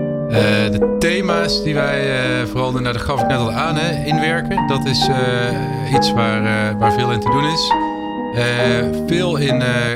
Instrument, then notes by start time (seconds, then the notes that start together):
grand piano
Already playing: D#2 D3 G3 A#3 C5 D5
0.34 G#2 B4 D#5
0.81 B3 B4
1.28 G#4 D5
1.76 B3 D#5
2.24 D#4
2.72 B3
3.18 D#2 D5 G5
3.65 D3
4.11 A#3 G5
4.57 D3 A#5
5.01 G3 G5
5.48 D3
5.93 G#2 B4 G#5
6.39 B3
6.82 G#4 G#5
7.26 B3 B5
7.71 D#4 A#5
8.17 B3
8.59 D#2 G4 D#5
9.07 D3
9.49 A#3 D#5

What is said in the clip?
Uh, de thema's die wij uh, vooral, nou, dat gaf ik net al aan, hè, inwerken. Dat is uh, iets waar, waar veel in te doen is. veel in